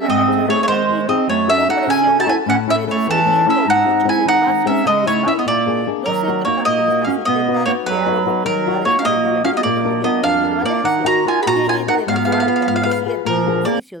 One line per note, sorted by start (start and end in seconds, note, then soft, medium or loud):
0.07 0.47 G#2 medium
0.07 0.44 C4 medium
0.07 0.50 D#5 medium
0.28 0.47 C4 medium
0.28 0.47 D#4 medium
0.28 0.48 G#4 medium
0.47 0.59 A3 medium
0.47 0.80 C4 soft
0.47 0.80 D#4 soft
0.47 0.81 G#4 medium
0.47 0.61 C#5 medium
0.61 0.67 A3 soft
0.61 0.67 C#5 medium
0.68 1.07 D#3 medium
0.68 1.05 G#3 medium
0.68 1.08 C5 medium
0.89 1.07 C4 soft
0.89 1.07 D#4 soft
0.89 1.07 G#4 soft
1.08 1.24 C4 soft
1.08 1.26 C4 medium
1.08 1.24 D#4 soft
1.08 1.24 G#4 soft
1.08 1.27 D#5 medium
1.27 1.66 F#2 medium
1.27 1.48 A3 medium
1.27 1.49 C#5 medium
1.47 1.67 C#4 soft
1.47 1.67 C#4 medium
1.47 1.67 F#4 soft
1.47 1.67 A4 soft
1.47 1.67 E5 medium
1.68 2.00 C#4 medium
1.68 1.87 D#4 medium
1.68 2.00 F#4 soft
1.68 2.00 A4 soft
1.68 1.89 F#5 medium
1.87 2.26 C#3 medium
1.87 2.15 C#4 medium
1.87 2.17 G#5 medium
2.07 2.25 C#4 soft
2.07 2.26 F#4 soft
2.07 2.25 A4 soft
2.18 2.27 F#4 medium
2.18 2.28 A5 medium
2.26 2.42 C#4 medium
2.26 2.37 E4 medium
2.26 2.43 F#4 soft
2.26 2.42 A4 medium
2.26 2.34 G#5 medium
2.46 2.85 A2 medium
2.46 2.57 C#4 medium
2.46 2.55 F#5 medium
2.66 2.86 A3 soft
2.66 2.86 C#4 soft
2.66 2.77 C#4 medium
2.66 2.87 E4 medium
2.66 2.75 E5 medium
2.87 3.19 A3 soft
2.87 3.06 A3 medium
2.87 3.19 C#4 soft
2.87 3.19 E4 medium
2.87 3.07 C#5 medium
3.07 3.45 E2 medium
3.07 3.45 E3 medium
3.07 3.46 A4 medium
3.26 3.45 A3 soft
3.26 3.45 C#4 soft
3.26 3.46 E4 soft
3.46 3.62 A3 medium
3.46 3.62 C#4 medium
3.46 3.65 C#4 medium
3.46 3.62 E4 medium
3.50 3.66 E5 medium
3.65 4.04 G#2 medium
3.65 4.03 D#4 medium
3.70 4.05 F#5 loud
3.85 4.04 G#3 soft
3.85 4.04 C4 soft
3.85 4.05 D#4 medium
4.05 4.37 G#3 soft
4.05 4.37 C4 soft
4.05 4.38 D#4 medium
4.05 4.25 E4 medium
4.09 4.26 G#5 medium
4.25 4.64 D#3 medium
4.25 4.63 D#4 medium
4.25 4.64 F#5 loud
4.46 4.64 G#3 soft
4.46 4.64 C4 soft
4.46 4.65 D#4 soft
4.65 4.81 G#3 medium
4.65 4.81 C4 soft
4.65 4.84 C#4 medium
4.65 4.81 D#4 medium
4.65 4.84 E5 medium
4.85 5.24 C#3 medium
4.85 5.05 G#3 medium
4.85 5.06 D#5 medium
5.06 5.25 A3 medium
5.06 5.24 C#4 soft
5.06 5.25 D#4 soft
5.06 5.25 E4 medium
5.06 5.26 C#5 medium
5.25 5.41 C#4 soft
5.25 5.32 C#4 medium
5.25 5.41 D#4 soft
5.25 5.42 E4 soft
5.25 5.33 E5 medium
5.38 5.44 B3 soft
5.38 5.45 D#5 medium
5.45 5.84 A#2 medium
5.45 5.89 A#3 medium
5.45 5.89 D5 medium
5.66 5.86 A#3 soft
5.66 5.86 D4 soft
5.66 5.86 G#4 soft
5.87 6.02 A#3 medium
5.87 6.02 D4 soft
5.87 6.02 G#4 medium
6.05 6.45 D#3 medium
6.05 6.43 F#3 medium
6.05 6.44 A#4 medium
6.28 6.46 A#3 medium
6.28 6.45 D#4 soft
6.28 6.47 F#4 medium
6.45 6.64 A#3 medium
6.45 6.78 A#3 soft
6.45 6.78 D#4 soft
6.45 6.79 F#4 soft
6.45 6.63 C#5 medium
6.65 7.05 A#2 soft
6.65 7.03 A#3 medium
6.65 7.03 D#5 medium
6.88 7.06 A#3 soft
6.88 7.06 D#4 soft
6.88 7.07 F#4 soft
7.04 7.22 A#3 medium
7.04 7.15 C#4 medium
7.04 7.23 D#4 medium
7.04 7.23 F#4 medium
7.04 7.10 F5 medium
7.25 7.65 B2 medium
7.25 7.63 B3 medium
7.25 7.65 D#5 medium
7.47 7.65 B3 soft
7.47 7.66 D#4 soft
7.47 7.66 F#4 medium
7.66 7.74 A#3 medium
7.66 7.98 B3 soft
7.66 7.98 D#4 soft
7.66 7.99 F#4 medium
7.66 7.71 C#5 medium
7.86 8.25 F#2 soft
7.86 8.41 F#3 medium
7.86 8.45 B4 medium
8.05 8.24 B3 soft
8.05 8.25 D#4 soft
8.05 8.25 F#4 soft
8.26 8.41 B3 soft
8.26 8.42 D#4 soft
8.26 8.41 F#4 medium
8.45 8.84 D#3 medium
8.45 8.82 F#3 medium
8.45 8.82 A#4 medium
8.66 8.84 D#4 soft
8.66 8.85 F4 soft
8.66 8.86 F#4 medium
8.85 8.97 A#3 medium
8.85 9.17 D#4 medium
8.85 9.17 F4 soft
8.85 9.18 F#4 soft
8.85 8.97 C#5 medium
8.98 9.04 C#4 medium
8.98 9.05 F5 medium
9.04 9.44 A#2 medium
9.04 9.41 A#3 medium
9.04 9.42 D#5 loud
9.25 9.43 D#4 soft
9.25 9.44 F4 soft
9.25 9.44 F#4 soft
9.44 9.50 C#4 medium
9.44 9.60 D#4 medium
9.44 9.60 F4 medium
9.44 9.61 F#4 medium
9.44 9.50 F5 medium
9.57 9.62 B3 medium
9.57 9.63 D#5 medium
9.63 10.03 A#2 medium
9.63 10.01 A#3 medium
9.63 10.04 D5 medium
9.84 10.03 D4 soft
9.84 10.03 F4 soft
9.84 10.03 A#4 soft
10.03 10.22 B3 medium
10.03 10.36 D4 soft
10.03 10.36 F4 soft
10.03 10.37 A#4 soft
10.03 10.25 D#5 medium
10.23 10.63 F2 medium
10.23 10.61 D4 medium
10.23 10.62 F5 medium
10.43 10.61 D4 soft
10.43 10.61 F4 soft
10.43 10.62 A#4 soft
10.62 10.83 A#3 medium
10.62 10.79 D4 soft
10.62 10.79 F4 soft
10.62 10.80 A#4 soft
10.62 10.86 D5 medium
10.84 11.24 D#3 medium
10.84 11.04 D#4 medium
10.84 11.06 F#5 medium
11.04 11.24 D#4 soft
11.04 11.25 F#4 soft
11.04 11.25 F#4 medium
11.04 11.25 A#4 soft
11.04 11.25 A#5 loud
11.25 11.58 D#4 soft
11.25 11.40 F4 medium
11.25 11.59 F#4 soft
11.25 11.59 A#4 soft
11.25 11.41 G#5 medium
11.41 11.46 G#4 medium
11.41 11.47 B5 medium
11.46 11.85 A#2 medium
11.46 11.66 F#4 medium
11.46 11.66 A#5 loud
11.66 11.85 D#4 soft
11.66 11.77 F4 medium
11.66 11.87 F#4 soft
11.66 11.87 A#4 soft
11.66 11.74 G#5 medium
11.87 12.02 D#4 soft
11.87 11.97 D#4 medium
11.87 12.03 F#4 soft
11.87 12.03 A#4 medium
11.87 11.93 F#5 medium
12.07 12.45 G#2 medium
12.07 13.02 B3 medium
12.07 12.14 F5 medium
12.16 12.22 F5 medium
12.25 12.45 F4 medium
12.25 12.45 G#4 soft
12.25 12.46 B4 medium
12.25 12.30 F5 medium
12.32 12.38 F5 medium
12.40 12.45 F5 medium
12.46 12.78 F4 soft
12.46 12.78 G#4 soft
12.46 12.79 B4 medium
12.46 12.53 F5 medium
12.56 12.60 F5 medium
12.62 12.67 F5 soft
12.67 13.05 G#2 soft
12.67 12.74 F5 medium
12.76 12.82 F5 medium
12.83 13.04 F4 soft
12.83 13.04 G#4 soft
12.83 13.05 B4 soft
12.83 12.89 F5 medium
12.91 12.97 F5 medium
13.06 13.21 F4 medium
13.06 13.21 G#4 medium
13.06 13.22 B4 medium
13.25 13.64 A#2 medium
13.25 13.63 F3 medium
13.25 13.65 A#4 medium
13.47 13.65 A#3 medium
13.47 13.66 D4 soft
13.47 13.65 G#4 soft
13.65 13.80 A#3 medium
13.65 13.80 D4 soft
13.65 13.80 G#4 medium
13.65 13.80 D5 medium